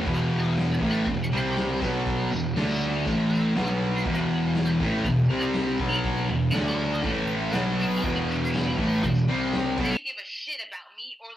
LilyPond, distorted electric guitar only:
\new Staff \with { instrumentName = "Distorted electric guitar" } { \clef bass \time 4/4 \key e \minor \tempo 4 = 120 <e, b, e>4. <a, e a>8 <e, b,>8 <c g c'>4 <b, fis b>8~ | <b, fis b>8 <e, b,>8 <d a d'>4 <a, e a>4 <b, fis b>4 | <e, b, e>4. <a, e a>8 <e, b,>8 <c g c'>4 <b, fis b>8~ | <b, fis b>8 <e, b,>8 <d a d'>4 <a, e a>4 <b, fis b>4 |
<e, b, e>4. <a, e a>8 <e, b,>8 <c g c'>4 <b, fis b>8 | }